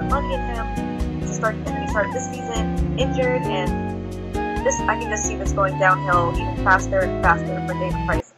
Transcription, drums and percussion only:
0.10 kick, cross-stick, closed hi-hat, shaker
0.32 closed hi-hat, shaker
0.54 closed hi-hat, shaker
0.76 kick, closed hi-hat, shaker
0.99 kick, cross-stick, closed hi-hat, shaker
1.21 closed hi-hat, shaker
1.44 closed hi-hat, shaker
1.66 kick, closed hi-hat, shaker
1.89 kick, cross-stick, closed hi-hat, shaker
2.11 closed hi-hat, shaker
2.33 closed hi-hat, shaker
2.56 kick, cross-stick, closed hi-hat, shaker
2.77 kick, closed hi-hat, shaker
2.99 closed hi-hat, shaker
3.22 cross-stick, closed hi-hat
3.43 kick, closed hi-hat, shaker
3.66 kick, cross-stick, closed hi-hat, shaker
3.88 closed hi-hat, shaker
4.11 closed hi-hat, shaker
4.34 kick, closed hi-hat, shaker
4.56 kick, cross-stick, closed hi-hat, shaker
4.79 closed hi-hat, shaker
5.01 closed hi-hat, shaker
5.23 kick, closed hi-hat, shaker
5.46 kick, cross-stick, closed hi-hat, shaker
5.68 closed hi-hat, shaker
5.90 closed hi-hat, shaker
6.12 kick, cross-stick, closed hi-hat, shaker
6.34 kick, closed hi-hat, shaker
6.57 closed hi-hat, shaker
6.78 cross-stick, closed hi-hat, shaker
7.01 kick, closed hi-hat, shaker
7.23 kick, cross-stick, closed hi-hat, shaker
7.46 closed hi-hat, shaker
7.68 closed hi-hat, shaker
7.90 kick, closed hi-hat, shaker
8.12 kick, cross-stick, closed hi-hat, shaker

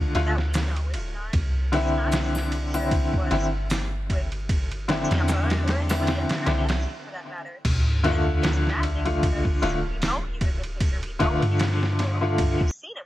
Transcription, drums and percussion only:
0.15 snare, ride
0.38 snare
0.54 snare, ride, maracas
0.76 ride
0.94 ride
1.33 kick, ride
1.73 snare, ride
2.12 snare, ride, maracas
2.35 snare, triangle
2.52 ride
2.74 ride, triangle
2.91 kick, ride
3.14 kick
3.31 snare, ride
3.70 snare, open hi-hat, maracas
4.10 kick, ride
4.32 ride
4.49 kick, ride
4.71 ride
4.89 snare, ride
5.11 snare, ride
5.28 snare, ride, maracas
5.50 snare, ride
5.68 snare, ride
5.89 snare, ride, triangle
6.07 snare, ride
6.29 snare, ride
6.46 snare, ride
6.69 snare, ride
7.65 kick, crash, ride
8.04 snare, ride
8.43 snare, ride
8.67 snare
8.83 ride
9.06 ride
9.23 kick, ride
9.45 kick
9.63 snare, ride
10.02 snare, open hi-hat
10.41 kick, ride
10.63 ride
10.80 kick, ride
11.03 ride
11.20 kick, ride
11.42 ride
11.59 snare, ride
11.83 snare
11.99 snare, ride
12.38 kick, ride
12.61 kick

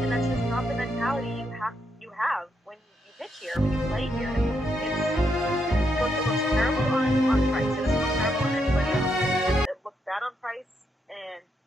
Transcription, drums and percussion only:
0.34 taiko
3.56 taiko
4.37 taiko
5.18 taiko
5.71 taiko
6.26 taiko mid
6.52 taiko
6.79 taiko mid
7.06 taiko mid
7.33 taiko
7.60 taiko mid
7.86 taiko
8.41 taiko mid
8.67 taiko
8.94 taiko mid
9.22 taiko mid
9.49 taiko

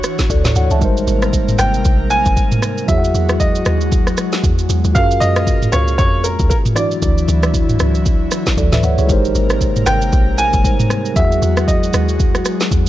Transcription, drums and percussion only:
0.03 cross-stick, shaker
0.18 kick, snare, shaker
0.30 kick, shaker
0.45 snare, mid tom, shaker
0.56 shaker
0.71 shaker
0.81 kick, shaker
0.97 shaker
1.07 shaker
1.22 cross-stick, shaker
1.33 kick, shaker
1.48 mid tom, shaker
1.58 cross-stick, shaker
1.74 shaker
1.85 kick, shaker
2.10 shaker
2.25 kick, shaker
2.37 kick, shaker
2.52 mid tom, shaker
2.62 cross-stick, shaker
2.78 shaker
2.88 kick, shaker
3.04 shaker
3.15 shaker
3.29 cross-stick, shaker
3.40 kick, shaker
3.55 shaker
3.65 cross-stick, shaker
3.81 shaker
3.92 kick, shaker
4.07 cross-stick, shaker
4.17 cross-stick, shaker
4.32 snare, shaker
4.44 kick, shaker
4.59 shaker
4.69 shaker
4.84 shaker
4.95 kick, shaker
5.11 shaker
5.21 shaker
5.36 cross-stick, shaker
5.47 kick, shaker
5.62 mid tom, shaker
5.72 cross-stick, shaker
5.88 shaker
5.99 kick, shaker
6.24 shaker
6.39 kick, shaker
6.50 kick, shaker
6.65 mid tom, shaker
6.76 cross-stick, shaker
6.91 shaker
7.02 kick, shaker
7.18 shaker
7.28 shaker
7.43 cross-stick, shaker
7.54 kick, shaker
7.69 mid tom, shaker
7.79 cross-stick, shaker
7.95 shaker
8.06 kick, shaker
8.31 cross-stick, shaker
8.46 kick, snare, shaker
8.57 kick, shaker
8.72 snare, mid tom, shaker
8.83 shaker
8.98 shaker
9.09 kick, shaker
9.25 shaker
9.35 shaker
9.50 cross-stick, shaker
9.61 kick, shaker
9.76 mid tom, shaker
9.86 cross-stick, shaker
10.02 shaker
10.12 kick, shaker
10.38 shaker
10.53 kick, shaker
10.64 kick, shaker
10.80 mid tom, shaker
10.90 cross-stick, shaker
11.05 shaker
11.16 kick, shaker
11.32 shaker
11.42 shaker
11.57 cross-stick, shaker
11.68 kick, shaker
11.83 shaker
11.93 cross-stick, shaker
12.09 shaker
12.20 kick, shaker
12.35 cross-stick, shaker
12.45 cross-stick, shaker
12.60 snare, shaker
12.71 kick, shaker

